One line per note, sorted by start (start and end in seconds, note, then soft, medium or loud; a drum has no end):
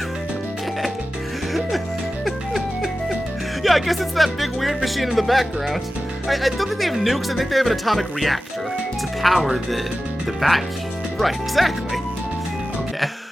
0.00 0.26 E2 medium
0.00 0.21 B3 medium
0.00 0.21 D4 medium
0.00 0.21 E4 medium
0.00 0.21 G4 medium
0.00 0.18 C5 medium
0.00 high bongo medium
0.00 high conga soft
0.00 long guiro medium
0.00 maracas medium
0.15 0.46 D5 medium
0.15 high bongo soft
0.15 high conga soft
0.15 high timbale medium
0.15 claves medium
0.15 maracas soft
0.28 0.94 G2 medium
0.28 0.49 B3 medium
0.28 0.49 D4 medium
0.28 0.49 E4 medium
0.28 0.49 G4 medium
0.28 high bongo soft
0.28 low bongo medium
0.28 high conga soft
0.28 high timbale medium
0.28 low timbale medium
0.28 short guiro medium
0.28 maracas medium
0.43 0.60 E5 medium
0.43 high bongo soft
0.43 high conga medium
0.43 short guiro medium
0.43 maracas soft
0.57 0.77 A#3 medium
0.57 0.77 D4 medium
0.57 0.77 F4 medium
0.57 0.77 A4 medium
0.57 1.01 G5 medium
0.57 high bongo medium
0.57 high timbale medium
0.57 long guiro medium
0.57 claves medium
0.57 maracas medium
0.71 high conga soft
0.71 maracas soft
0.85 1.06 A#3 medium
0.85 1.06 D4 medium
0.85 1.06 F4 medium
0.85 1.06 A4 medium
0.85 high bongo medium
0.85 high conga medium
0.85 high timbale medium
0.85 low timbale medium
0.85 short guiro medium
0.85 maracas medium
1.00 1.26 C2 medium
1.00 high bongo soft
1.00 high conga soft
1.00 high timbale medium
1.00 short guiro medium
1.00 maracas soft
1.13 1.34 A#3 medium
1.13 1.34 D4 medium
1.13 1.34 E4 medium
1.13 1.34 G4 medium
1.13 high bongo medium
1.13 high conga soft
1.13 high timbale medium
1.13 long guiro medium
1.13 claves medium
1.13 maracas medium
1.28 1.41 E2 medium
1.28 high bongo soft
1.28 high conga soft
1.28 maracas soft
1.42 2.08 F2 medium
1.42 1.62 A#3 medium
1.42 1.62 D4 medium
1.42 1.62 E4 medium
1.42 1.62 G4 medium
1.42 high bongo soft
1.42 low bongo medium
1.42 high timbale medium
1.42 low timbale medium
1.42 short guiro medium
1.42 maracas medium
1.56 1.84 E5 medium
1.56 high bongo soft
1.56 high conga soft
1.56 high timbale medium
1.56 short guiro medium
1.56 claves medium
1.56 maracas soft
1.70 1.91 A3 medium
1.70 1.90 C4 medium
1.70 1.91 E4 medium
1.70 1.91 G4 medium
1.70 high bongo medium
1.70 high conga soft
1.70 high timbale medium
1.70 long guiro medium
1.70 maracas medium
1.85 1.99 E5 loud
1.85 high conga soft
1.85 maracas soft
1.98 2.19 A3 medium
1.98 2.19 C4 medium
1.98 2.19 E4 medium
1.98 2.19 G4 medium
1.98 2.13 E5 medium
1.98 high bongo medium
1.98 high conga medium
1.98 high timbale medium
1.98 low timbale medium
1.98 short guiro medium
1.98 claves medium
1.98 maracas medium
2.13 2.52 C2 medium
2.13 2.27 D5 loud
2.13 high bongo soft
2.13 high conga soft
2.13 high timbale medium
2.13 short guiro medium
2.13 maracas soft
2.27 2.47 A3 medium
2.27 2.47 C4 medium
2.27 2.47 E4 medium
2.27 2.47 A4 medium
2.27 2.41 C5 medium
2.27 high bongo medium
2.27 high conga soft
2.27 long guiro medium
2.27 maracas medium
2.41 2.73 G5 loud
2.41 high bongo soft
2.41 high timbale medium
2.41 claves medium
2.41 maracas soft
2.55 3.20 F#1 medium
2.55 2.75 A3 medium
2.55 2.75 C4 medium
2.55 2.75 E4 medium
2.55 2.75 G4 medium
2.55 high bongo soft
2.55 low bongo medium
2.55 high timbale medium
2.55 low timbale medium
2.55 short guiro medium
2.55 maracas medium
2.69 2.98 F#5 loud
2.69 high bongo soft
2.69 high conga medium
2.69 short guiro medium
2.69 maracas soft
2.83 3.04 A3 medium
2.83 3.04 C4 medium
2.83 3.04 E4 medium
2.83 3.04 F#4 medium
2.83 high bongo medium
2.83 high timbale medium
2.83 long guiro medium
2.83 claves medium
2.83 maracas medium
2.98 3.29 E5 loud
2.98 high conga soft
2.98 maracas soft
3.12 3.32 A3 medium
3.12 3.32 C4 medium
3.12 3.32 E4 medium
3.12 3.32 F#4 medium
3.12 high bongo medium
3.12 high conga medium
3.12 high timbale medium
3.12 low timbale medium
3.12 short guiro medium
3.12 maracas medium
3.25 3.52 B1 medium
3.25 3.41 D5 medium
3.25 high bongo soft
3.25 high conga medium
3.25 high timbale medium
3.25 short guiro medium
3.25 maracas soft
3.40 3.60 A3 medium
3.40 3.60 C4 medium
3.40 3.60 D#4 medium
3.40 3.60 F#4 medium
3.40 3.81 D#5 medium
3.40 high bongo medium
3.40 low conga medium
3.40 high timbale medium
3.40 long guiro medium
3.40 claves medium
3.40 maracas medium
3.54 3.68 D#2 medium
3.54 high bongo soft
3.54 low conga medium
3.54 maracas soft
3.68 4.34 E2 medium
3.68 3.89 A3 medium
3.68 3.89 C4 medium
3.68 3.89 D#4 medium
3.68 3.89 F#4 medium
3.68 high bongo soft
3.68 low bongo medium
3.68 low conga medium
3.68 high timbale medium
3.68 low timbale medium
3.68 short guiro medium
3.68 maracas medium
3.83 high bongo soft
3.83 low conga medium
3.83 high timbale medium
3.83 short guiro medium
3.83 claves medium
3.83 maracas soft
3.97 4.17 B3 medium
3.97 4.17 D4 medium
3.97 4.17 E4 medium
3.97 4.17 G4 medium
3.97 4.11 E5 medium
3.97 high bongo medium
3.97 high timbale medium
3.97 long guiro medium
3.97 maracas medium
4.11 4.28 C5 medium
4.11 high conga soft
4.11 maracas soft
4.25 4.45 B3 medium
4.25 4.45 D4 medium
4.25 4.45 E4 medium
4.25 4.45 G4 medium
4.25 4.40 B4 medium
4.25 high bongo medium
4.25 high conga medium
4.25 high timbale medium
4.25 low timbale medium
4.25 short guiro medium
4.25 claves medium
4.25 maracas medium
4.39 4.79 B1 medium
4.39 4.54 B4 medium
4.39 high bongo soft
4.39 high conga soft
4.39 high timbale medium
4.39 short guiro medium
4.39 maracas soft
4.53 4.74 B3 medium
4.53 4.74 D4 medium
4.53 4.74 E4 medium
4.53 4.74 G4 medium
4.53 4.70 C5 medium
4.53 high bongo medium
4.53 high conga soft
4.53 long guiro medium
4.53 maracas medium
4.68 4.96 D5 medium
4.68 high bongo soft
4.68 high conga soft
4.68 high timbale medium
4.68 claves medium
4.68 maracas soft
4.82 5.47 D2 medium
4.82 5.02 B3 medium
4.82 5.02 D4 medium
4.82 5.02 E4 medium
4.82 5.02 G4 medium
4.82 high bongo soft
4.82 low bongo medium
4.82 high timbale medium
4.82 low timbale medium
4.82 short guiro medium
4.82 maracas medium
4.96 5.10 E5 medium
4.96 high bongo soft
4.96 high conga medium
4.96 short guiro medium
4.96 maracas soft
5.10 5.30 C4 medium
5.10 5.30 E4 medium
5.10 5.30 F4 medium
5.10 5.31 A4 medium
5.10 5.51 G5 medium
5.10 high bongo medium
5.10 high conga soft
5.10 high timbale medium
5.10 long guiro medium
5.10 claves medium
5.10 maracas medium
5.24 high conga soft
5.24 maracas soft
5.38 5.59 C4 medium
5.38 5.59 E4 medium
5.38 5.59 F4 medium
5.38 5.59 A4 medium
5.38 high bongo medium
5.38 high conga medium
5.38 high timbale medium
5.38 low timbale medium
5.38 short guiro medium
5.38 maracas medium
5.53 5.79 G1 medium
5.53 high bongo soft
5.53 high conga soft
5.53 high timbale medium
5.53 short guiro medium
5.53 maracas soft
5.67 5.87 B3 medium
5.67 5.87 D4 medium
5.67 5.87 F4 medium
5.67 5.87 A4 medium
5.67 high bongo medium
5.67 high conga soft
5.67 high timbale medium
5.67 long guiro medium
5.67 claves medium
5.67 maracas medium
5.81 5.94 B1 medium
5.81 high bongo soft
5.81 high conga soft
5.81 maracas soft
5.95 6.61 C2 medium
5.95 6.15 B3 medium
5.95 6.15 D4 medium
5.95 6.15 F4 medium
5.95 6.15 A4 medium
5.95 high bongo soft
5.95 low bongo medium
5.95 high conga soft
5.95 high timbale medium
5.95 low timbale medium
5.95 short guiro medium
5.95 maracas medium
6.09 high bongo soft
6.09 high conga soft
6.09 high timbale medium
6.09 short guiro medium
6.09 claves medium
6.09 maracas soft
6.23 6.43 B3 medium
6.23 6.43 D4 medium
6.23 6.43 E4 medium
6.23 6.43 G4 medium
6.23 6.37 E5 loud
6.23 high bongo medium
6.23 high conga soft
6.23 high timbale medium
6.23 long guiro medium
6.23 maracas medium
6.38 6.54 C5 medium
6.38 high conga soft
6.38 maracas soft
6.52 6.72 B3 medium
6.52 6.72 D4 medium
6.52 6.72 E4 medium
6.52 6.72 G4 medium
6.52 6.68 B4 medium
6.52 high bongo medium
6.52 high conga medium
6.52 high timbale medium
6.52 low timbale medium
6.52 short guiro medium
6.52 claves medium
6.52 maracas medium
6.65 7.05 G2 medium
6.65 6.82 C5 medium
6.65 high bongo soft
6.65 high conga soft
6.65 high timbale medium
6.65 short guiro medium
6.65 maracas soft
6.80 7.00 B3 medium
6.80 7.00 D4 medium
6.80 7.00 E4 medium
6.80 7.00 G4 medium
6.80 6.97 E5 loud
6.80 high bongo medium
6.80 long guiro medium
6.80 maracas medium
6.94 7.26 C5 loud
6.94 high bongo soft
6.94 high conga soft
6.94 high timbale loud
6.94 claves medium
6.94 maracas soft
7.08 7.35 F#2 medium
7.08 7.29 B3 medium
7.08 7.29 D4 medium
7.08 7.29 E4 medium
7.08 7.29 G4 medium
7.08 high bongo soft
7.08 low bongo medium
7.08 high timbale medium
7.08 low timbale medium
7.08 short guiro medium
7.08 maracas medium
7.23 7.36 B4 medium
7.23 high bongo soft
7.23 high conga medium
7.23 short guiro medium
7.23 maracas soft
7.37 7.47 F#1 medium
7.37 7.46 C#4 medium
7.37 7.46 E4 loud
7.37 7.46 F#4 medium
7.37 7.46 C#5 medium
7.37 low bongo medium
7.37 low conga medium
7.37 high timbale medium
7.37 long guiro medium
7.37 claves medium
7.37 maracas medium
7.65 7.76 F#1 medium
7.65 7.74 C#4 loud
7.65 7.75 E4 medium
7.65 7.75 F#4 loud
7.65 7.75 C#5 loud
7.65 low bongo loud
7.65 low conga medium
7.65 high timbale medium
7.65 long guiro loud
7.65 claves medium
7.65 maracas medium
7.93 8.04 B1 loud
7.93 8.03 B3 medium
7.93 8.03 D#4 medium
7.93 8.03 F#4 medium
7.93 8.03 B4 medium
7.93 low bongo medium
7.93 low conga medium
7.93 high timbale medium
7.93 long guiro loud
7.93 claves medium
7.93 maracas medium
8.21 8.32 B1 medium
8.21 8.31 B3 medium
8.21 8.31 D#4 medium
8.21 8.31 F#4 medium
8.21 8.31 B4 medium
8.21 low bongo loud
8.21 low conga loud
8.21 high timbale medium
8.21 long guiro medium
8.21 claves medium
8.21 maracas loud
8.50 8.67 E5 loud
8.50 high bongo medium
8.50 high conga soft
8.50 high timbale medium
8.50 long guiro medium
8.50 maracas medium
8.57 8.77 B3 medium
8.57 8.77 C#4 medium
8.57 8.77 F#4 medium
8.57 8.77 G#4 medium
8.65 8.93 F#5 loud
8.65 high conga soft
8.78 high bongo medium
8.78 high conga medium
8.78 high timbale loud
8.78 low timbale medium
8.78 short guiro medium
8.78 claves medium
8.78 maracas medium
8.85 9.05 B3 medium
8.85 9.05 C#4 medium
8.85 9.05 F#4 medium
8.85 9.06 G#4 medium
8.92 9.32 B1 medium
8.92 9.09 G#5 loud
8.92 high conga loud
8.92 short guiro medium
8.92 maracas soft
9.06 9.52 E5 loud
9.06 high bongo medium
9.06 high timbale medium
9.06 long guiro medium
9.06 maracas medium
9.13 9.33 B3 medium
9.13 9.34 C#4 medium
9.13 9.33 F#4 medium
9.13 9.34 G#4 medium
9.21 high timbale medium
9.21 claves medium
9.35 10.00 A#1 medium
9.35 high bongo medium
9.35 low bongo medium
9.35 high conga medium
9.35 low timbale medium
9.35 short guiro medium
9.35 maracas medium
9.41 9.62 B3 medium
9.41 9.61 C#4 medium
9.41 9.62 F#4 medium
9.41 9.62 G#4 medium
9.49 9.64 C#5 medium
9.49 high conga medium
9.49 high timbale medium
9.49 short guiro medium
9.49 maracas soft
9.63 9.94 C5 loud
9.63 high bongo medium
9.63 high conga soft
9.63 high timbale medium
9.63 long guiro medium
9.63 claves medium
9.63 maracas medium
9.70 9.90 C4 medium
9.70 9.90 C#4 medium
9.70 9.90 F4 medium
9.70 9.90 G#4 medium
9.77 high bongo soft
9.77 high conga soft
9.77 maracas medium
9.91 10.20 C#5 medium
9.91 high bongo medium
9.91 high conga medium
9.91 high timbale medium
9.91 low timbale medium
9.91 short guiro medium
9.91 maracas medium
9.98 10.18 C4 medium
9.98 10.18 C#4 medium
9.98 10.18 F4 medium
9.98 10.18 G#4 medium
10.05 10.32 D#2 medium
10.05 high bongo soft
10.05 high conga soft
10.05 high timbale medium
10.05 short guiro medium
10.05 maracas soft
10.20 high bongo medium
10.20 high conga soft
10.20 low conga medium
10.20 high timbale medium
10.20 long guiro medium
10.20 claves medium
10.20 maracas medium
10.26 10.46 A#3 medium
10.26 10.46 C#4 medium
10.26 10.46 F4 medium
10.26 10.46 G4 medium
10.33 10.47 D#2 medium
10.33 10.47 G5 medium
10.33 high bongo soft
10.33 high conga soft
10.33 low conga medium
10.33 high timbale medium
10.47 11.13 F2 medium
10.47 10.61 F5 medium
10.47 high bongo medium
10.47 low bongo medium
10.47 high conga medium
10.47 low timbale medium
10.47 short guiro medium
10.47 maracas medium
10.55 10.75 A#3 medium
10.55 10.75 C#4 medium
10.55 10.75 F4 medium
10.55 10.75 G4 medium
10.61 10.75 C#5 medium
10.61 high timbale medium
10.61 short guiro medium
10.61 claves medium
10.61 maracas soft
10.75 10.90 E5 medium
10.75 high bongo medium
10.75 high conga soft
10.75 high timbale medium
10.75 long guiro medium
10.75 maracas medium
10.83 11.03 A3 medium
10.83 11.03 C4 medium
10.83 11.03 E4 medium
10.83 11.03 G4 medium
10.90 11.20 E5 medium
10.90 high conga soft
10.90 maracas medium
11.04 high bongo medium
11.04 high conga medium
11.04 high timbale loud
11.04 low timbale medium
11.04 short guiro medium
11.04 claves medium
11.04 maracas medium
11.11 11.31 A3 medium
11.11 11.31 C4 medium
11.11 11.31 E4 medium
11.11 11.31 G4 medium
11.18 11.58 C2 medium
11.18 11.34 G5 medium
11.18 high conga loud
11.18 short guiro medium
11.18 maracas soft
11.33 11.75 A5 medium
11.33 high bongo medium
11.33 high conga soft
11.33 high timbale medium
11.33 long guiro medium
11.33 maracas medium
11.39 11.59 A3 medium
11.39 11.59 C4 medium
11.39 11.59 E4 medium
11.39 11.59 G4 medium
11.46 high conga soft
11.46 high timbale medium
11.46 claves medium
11.60 12.26 B1 medium
11.60 high bongo medium
11.60 low bongo medium
11.60 high conga medium
11.60 low timbale medium
11.60 short guiro medium
11.60 maracas medium
11.67 11.87 A3 medium
11.67 11.87 C4 medium
11.67 11.87 E4 medium
11.67 11.87 A4 loud
11.75 high conga medium
11.75 high timbale medium
11.75 short guiro medium
11.75 maracas soft
11.89 12.02 B5 loud
11.89 high bongo medium
11.89 high timbale medium
11.89 long guiro medium
11.89 claves medium
11.89 maracas medium
11.95 12.15 A3 medium
11.95 12.15 C#4 medium
11.95 12.15 D4 medium
11.95 12.16 F4 medium
12.03 12.16 B5 medium
12.03 high bongo soft
12.03 high conga soft
12.17 12.43 A5 medium
12.17 high bongo medium
12.17 high conga medium
12.17 high timbale medium
12.17 low timbale medium
12.17 short guiro medium
12.17 maracas medium
12.23 12.44 A3 medium
12.23 12.44 C#4 medium
12.23 12.44 D4 medium
12.23 12.44 F4 medium
12.31 12.57 E2 medium
12.31 high bongo soft
12.31 high conga soft
12.31 high timbale medium
12.31 short guiro medium
12.31 maracas soft
12.45 12.74 G#5 medium
12.45 high bongo medium
12.45 high conga soft
12.45 low conga medium
12.45 high timbale medium
12.45 long guiro medium
12.45 claves medium
12.45 maracas medium
12.52 12.72 G#3 medium
12.52 12.72 C4 medium
12.52 12.72 D4 medium
12.52 12.72 G4 medium
12.59 12.72 A#1 medium
12.59 high bongo soft
12.59 high conga soft
12.59 low conga medium
12.59 high timbale medium
12.73 12.92 A1 medium
12.73 12.92 E5 medium
12.73 high bongo medium
12.73 low bongo medium
12.73 high conga medium
12.73 low timbale medium
12.73 short guiro medium
12.73 maracas medium
12.80 12.92 G#3 medium
12.80 12.92 C4 medium
12.80 12.92 D4 medium
12.80 12.92 G4 medium
12.87 high conga medium
12.87 high timbale medium
12.87 short guiro medium
12.87 claves medium
12.87 maracas soft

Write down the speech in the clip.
Okay. yeah, I guess it's that big weird machine in the background. I, I don't think they have nukes. I think they have an atomic reactor. To power the the bat king. Right, exactly. Okay.